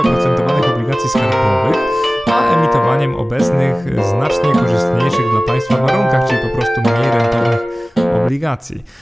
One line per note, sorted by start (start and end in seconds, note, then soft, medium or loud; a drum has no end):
0.04 0.77 F2 loud
0.04 0.58 F3 medium
0.04 0.45 D#5 loud
0.04 riq medium
0.49 0.59 C5 medium
0.59 1.03 D#4 soft
0.59 1.04 F4 medium
0.59 1.04 A4 medium
0.59 0.70 D5 medium
0.59 riq soft
0.92 1.14 C5 medium
1.14 1.69 C3 soft
1.14 1.87 C3 loud
1.14 1.30 A4 medium
1.14 riq medium
1.32 1.69 A#4 loud
1.69 2.14 D#4 soft
1.69 2.15 F4 soft
1.69 2.15 A4 soft
1.73 2.01 C5 medium
2.03 2.26 D5 medium
2.27 3.00 A#2 loud
2.27 2.81 A#3 medium
2.27 3.11 C5 medium
2.27 riq medium
2.58 riq soft
2.82 3.28 F4 soft
2.82 3.28 A#4 soft
2.82 3.29 C5 soft
3.39 3.77 F2 medium
3.39 3.96 F3 soft
3.39 riq medium
3.97 4.26 G2 medium
3.97 4.43 F4 soft
3.97 4.43 A#4 soft
3.97 4.43 C5 medium
4.25 4.52 F2 medium
4.25 4.29 C#5 medium
4.30 4.41 C5 medium
4.44 4.55 C#5 medium
4.54 5.14 F2 loud
4.54 5.11 F3 medium
4.54 5.02 F5 medium
4.54 riq medium
5.00 5.05 C5 medium
5.11 5.58 F4 medium
5.11 5.59 A4 soft
5.11 5.59 C5 medium
5.11 5.45 C#5 medium
5.11 riq soft
5.48 5.70 C5 medium
5.69 6.25 C3 medium
5.69 6.44 C3 medium
5.69 5.76 F5 medium
5.69 riq soft
5.88 6.26 G5 medium
6.28 6.74 F4 soft
6.28 6.74 A4 soft
6.28 6.74 C5 soft
6.28 6.57 A5 medium
6.61 6.84 G5 medium
6.84 7.57 A#2 loud
6.84 7.38 A#3 medium
6.84 6.94 F5 medium
6.84 riq medium
6.96 7.02 F5 medium
7.03 7.10 F5 medium
7.12 7.18 F5 medium
7.20 7.23 F5 medium
7.24 7.30 F5 medium
7.32 7.37 F5 medium
7.38 7.85 F4 soft
7.38 7.85 A#4 soft
7.38 7.86 C#5 medium
7.38 7.44 F5 soft
7.38 riq soft
7.45 7.51 F5 medium
7.52 7.59 F5 medium
7.96 8.29 F2 loud
7.96 8.29 F3 medium
7.96 riq medium